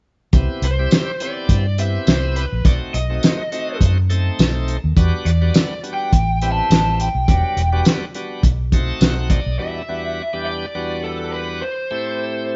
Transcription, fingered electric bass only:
0.33 0.47 C2 medium
0.62 0.86 C2 medium
1.49 1.97 G2 medium
2.07 2.44 C2 medium
2.53 2.63 A#1 medium
2.65 2.78 B1 medium
2.94 3.18 B1 medium
3.81 4.28 F#2 medium
4.39 4.76 B1 medium
4.84 4.94 D#2 medium
4.97 5.10 E2 medium
5.25 5.49 E2 medium
6.12 6.60 A1 medium
6.70 7.07 A1 medium
7.15 7.26 B1 medium
7.28 7.41 E1 medium
7.57 7.81 E1 medium
8.43 8.91 B1 medium
9.01 9.38 B1 medium
9.46 9.57 B1 medium

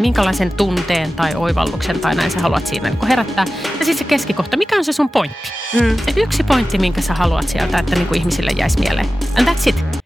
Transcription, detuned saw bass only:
0.05 0.79 G#1 loud
0.77 2.04 D#1 medium
2.03 3.99 F#1 loud
4.00 4.36 D#2 loud
5.80 6.54 G#1 loud
6.52 7.79 D#1 medium
7.78 9.74 F#1 loud
9.75 10.00 D#2 loud

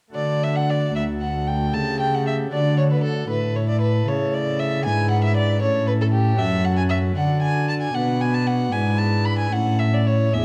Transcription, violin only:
0.15 0.45 D5 medium
0.43 0.57 E5 medium
0.55 0.71 F#5 medium
0.70 0.95 D5 medium
0.96 1.04 E5 medium
1.22 1.49 F#5 medium
1.47 1.75 G5 medium
1.74 2.00 A5 medium
2.00 2.16 G5 medium
2.14 2.26 F#5 medium
2.27 2.35 E5 medium
2.53 2.77 D5 medium
2.78 2.83 C#5 medium
2.92 3.03 B4 soft
3.03 3.29 A4 medium
3.30 3.57 B4 medium
3.56 3.68 C#5 soft
3.69 3.81 D5 medium
3.81 4.09 B4 medium
4.08 4.35 C#5 medium
4.34 4.61 D5 medium
4.59 4.84 E5 medium
4.85 5.10 G#5 medium
5.11 5.23 F#5 medium
5.24 5.36 E5 medium
5.37 5.61 D5 medium
5.62 5.87 C#5 medium
5.87 5.92 B4 medium
6.01 6.06 A4 medium
6.13 6.40 G4 medium
6.38 6.66 E5 medium
6.64 6.76 F#5 medium
6.77 6.82 G#5 medium
6.89 6.97 E5 medium
7.16 7.42 F#5 medium
7.42 7.68 G#5 medium
7.69 7.74 A5 medium
7.81 7.96 G#5 medium
7.94 8.22 F#5 medium
8.21 8.35 G#5 medium
8.34 8.48 A5 medium
8.47 8.73 F#5 medium
8.72 9.00 G#5 medium
8.98 9.27 A5 medium
9.25 9.38 B5 medium
9.39 9.54 G#5 medium
9.52 9.81 F#5 medium
9.79 9.95 E5 medium
9.94 10.08 D5 medium
10.06 10.35 C#5 medium
10.33 10.45 E5 medium

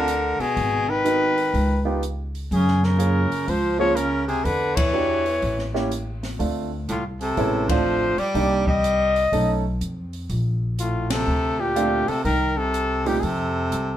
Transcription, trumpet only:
0.00 0.42 A#4 medium
0.41 0.91 G#4 medium
0.90 1.86 B4 medium
2.53 2.86 G#4 medium
2.85 3.51 A#4 medium
3.50 3.79 C5 medium
3.79 3.97 C#5 medium
3.96 4.27 A#4 medium
4.27 4.46 G#4 medium
4.44 4.77 B4 medium
4.75 5.73 C#5 medium
6.91 7.05 F4 medium
7.21 7.71 A4 medium
7.69 8.21 C5 medium
8.19 8.67 D5 medium
8.69 9.61 D#5 medium
10.80 11.13 F4 medium
11.11 11.62 A4 medium
11.60 12.10 G4 medium
12.08 12.24 A4 medium
12.25 12.59 A#4 medium
12.58 13.09 A4 medium
13.08 13.21 G4 medium
13.20 13.25 G#4 medium
13.20 13.96 A4 medium

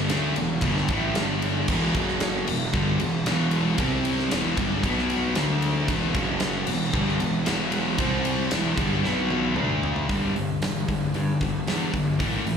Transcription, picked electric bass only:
0.09 0.34 D2 loud
0.36 0.60 E1 medium
0.62 0.87 G1 medium
0.89 1.13 A1 medium
1.15 1.64 G1 loud
1.68 1.93 E1 medium
1.95 2.44 F#1 medium
2.49 2.73 E1 medium
2.74 2.98 G1 medium
3.01 3.25 E1 medium
3.28 3.76 E1 medium
3.79 4.28 C2 medium
4.32 4.56 E1 loud
4.58 4.82 G1 loud
4.83 5.32 B1 medium
5.37 5.86 D2 loud
5.88 6.13 E1 medium
6.15 6.64 F#1 medium
6.68 6.92 E1 medium
6.94 7.18 G1 medium
7.21 7.45 E1 medium
7.47 7.95 E1 medium
7.99 8.48 C2 medium
8.52 8.76 E1 medium
8.77 9.02 G1 loud
9.04 9.53 B1 medium
9.56 10.05 D2 loud
10.10 10.44 G1 medium
10.63 10.80 E1 medium
10.89 11.06 G1 medium
11.14 11.32 G2 medium
11.41 11.58 G1 medium
11.67 11.84 E2 medium
11.94 12.20 G1 medium
12.20 12.37 A1 medium
12.46 12.57 A1 medium

